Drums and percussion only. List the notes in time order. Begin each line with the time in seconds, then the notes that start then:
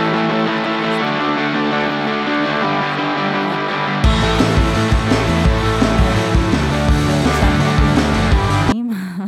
4.04 kick, crash
4.21 open hi-hat
4.39 snare, open hi-hat
4.57 kick, open hi-hat
4.74 open hi-hat
4.92 kick, open hi-hat
5.10 snare, open hi-hat
5.27 open hi-hat
5.45 kick, open hi-hat
5.63 open hi-hat
5.80 snare, open hi-hat
5.98 kick, open hi-hat
6.09 snare
6.16 open hi-hat
6.34 kick, open hi-hat
6.52 snare, open hi-hat
6.70 open hi-hat
6.88 kick, open hi-hat
7.07 open hi-hat
7.24 snare, open hi-hat
7.42 kick, open hi-hat
7.60 open hi-hat
7.78 kick, open hi-hat
7.96 snare, open hi-hat
8.14 open hi-hat
8.32 kick, open hi-hat
8.50 open hi-hat
8.68 snare, open hi-hat